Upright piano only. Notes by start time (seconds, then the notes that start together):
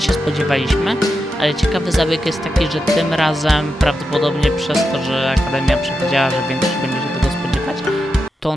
Already playing: F2 G3 F4
0.09 G1 G2
0.39 G3
0.70 D4
1.02 G3
1.32 A#3
1.64 G3
1.95 D1 D2
2.26 G3
2.57 D4
2.88 G3
3.19 A#3
3.50 G3
3.81 F1 F2
4.12 F3
4.44 C4
4.75 F3
5.07 A3
5.38 F3
5.69 C2
6.00 F3
6.31 C4
6.61 F3
6.92 A3
7.23 F3
7.54 D1 D2
7.85 D3
8.15 A3